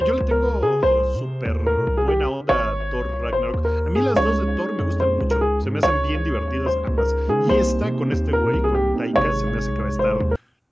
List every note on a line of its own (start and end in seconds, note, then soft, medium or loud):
0.00 0.18 D#2 loud
0.00 0.29 C5 medium
0.20 0.64 C#2 loud
0.31 0.60 A#4 medium
0.62 0.82 C#3 loud
0.62 0.78 G#4 medium
0.83 1.16 C2 loud
0.83 1.62 C5 loud
1.14 1.44 C3 loud
1.45 1.78 D#2 loud
1.66 1.96 A#4 medium
1.77 1.87 C3 loud
1.87 2.27 C2 loud
1.97 2.05 G#4 medium
2.08 2.24 G4 medium
2.49 3.03 G#1 loud
2.49 3.29 C#5 loud
3.02 3.29 C2 loud
3.28 3.52 G#1 loud
3.33 3.62 C5 medium
3.54 3.97 D#2 loud
3.65 3.94 A#4 medium
3.95 4.15 G#2 loud
3.95 4.11 G#4 medium
4.13 4.56 C#2 loud
4.13 7.23 G#3 medium
4.13 7.24 C#4 medium
4.13 7.25 D#4 medium
4.13 4.96 C#5 loud
4.19 7.26 G#4 medium
4.79 5.19 F2 loud
5.00 5.29 C5 medium
5.20 5.64 C#2 loud
5.31 5.39 A#4 medium
5.41 5.57 G#4 medium
5.62 5.82 G#2 loud
5.83 6.36 C#2 loud
5.83 6.62 C#5 loud
6.35 6.84 D#2 loud
6.66 6.96 C5 medium
6.87 7.30 C#2 loud
6.98 7.27 A#4 medium
7.27 7.49 C#3 loud
7.27 7.49 G#3 soft
7.27 7.49 C#4 medium
7.27 7.50 D#4 soft
7.27 7.45 G#4 medium
7.27 7.50 G#4 medium
7.47 7.82 C2 loud
7.47 8.91 A#3 medium
7.47 8.92 C4 medium
7.47 8.93 D#4 medium
7.47 8.29 C5 loud
7.53 8.94 G4 medium
7.81 8.11 C3 loud
8.12 8.45 D#2 loud
8.33 8.62 A#4 medium
8.43 8.53 C3 loud
8.54 8.94 C2 loud
8.64 8.72 G#4 medium
8.75 8.90 G4 medium
8.94 9.16 A#3 medium
8.94 9.16 C4 medium
8.94 9.16 D#4 medium
8.94 9.17 G4 medium
9.13 9.70 G#1 loud
9.13 10.36 C3 medium
9.13 10.36 G#3 medium
9.13 10.36 D#4 medium
9.13 9.95 C#5 loud
9.19 10.36 G#4 medium
9.68 9.96 C2 loud
9.94 10.19 G#1 loud
9.99 10.29 C5 medium
10.20 10.36 D#2 loud
10.31 10.36 A#4 medium